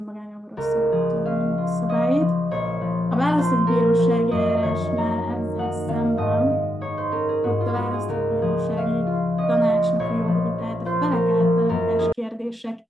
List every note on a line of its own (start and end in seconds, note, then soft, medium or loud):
0.57 2.53 C#2 soft
0.57 1.16 A#4 medium
0.92 2.20 F3 soft
0.92 2.54 G#4 soft
1.26 1.88 C#4 soft
1.26 4.33 F5 medium
1.58 3.37 F4 soft
1.89 3.10 C#4 soft
1.89 2.93 D#5 medium
2.21 2.80 F3 soft
2.51 4.34 A#1 soft
2.51 4.34 C#5 medium
2.81 3.97 F3 soft
3.11 3.67 C#4 soft
3.38 4.34 F4 soft
3.38 3.88 C5 medium
3.67 4.34 C#4 soft
3.67 6.22 A#4 medium
3.98 4.34 F3 soft
4.31 6.22 F#2 medium
4.31 6.17 D#5 medium
4.63 5.87 D#3 soft
4.63 6.80 C#5 medium
4.98 5.58 D#4 soft
4.98 6.22 A#5 medium
5.29 6.22 A#3 soft
5.58 6.80 D#4 soft
5.58 6.22 F#5 medium
5.88 6.22 D#3 soft
5.88 6.41 F5 medium
6.17 7.43 G#2 soft
6.17 8.11 D#5 medium
6.50 7.76 G#3 soft
6.81 8.12 D#4 soft
6.81 7.08 C#5 medium
6.98 7.24 C5 soft
7.11 7.47 C#4 soft
7.11 7.39 A#4 medium
7.29 7.56 G#4 soft
7.44 8.12 G#2 soft
7.44 7.72 F#4 medium
7.61 7.88 F4 soft
7.77 10.01 G#3 soft
7.77 8.12 C4 soft
7.77 8.05 F#4 soft
7.93 8.21 G#4 soft
8.08 10.01 C#2 soft
8.08 8.67 A#4 medium
8.42 9.67 F3 soft
8.42 10.01 G#4 soft
8.77 9.37 C#4 soft
8.77 11.71 F5 medium
9.07 10.84 F4 soft
9.38 10.57 C#4 soft
9.38 10.40 D#5 medium
9.68 10.27 F3 soft
9.99 11.71 A#1 medium
9.99 11.71 C#5 medium
10.28 11.38 F3 soft
10.58 11.11 C#4 soft
10.85 11.71 F4 soft
10.85 11.32 C5 medium
11.11 11.70 C#4 soft
11.11 11.68 A#4 medium
11.40 11.70 F3 soft
11.69 12.13 F#2 medium
11.69 12.13 A#4 medium
11.99 12.13 A#3 soft
11.99 12.13 D#4 soft
11.99 12.13 G#4 medium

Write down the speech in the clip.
magánjogról szóló törvénynek a szabályt. A választott bírósági eljárásnál ezzel szemben ott a választott bírósági tanácsnak a jogvitát a felek által vitás kérdések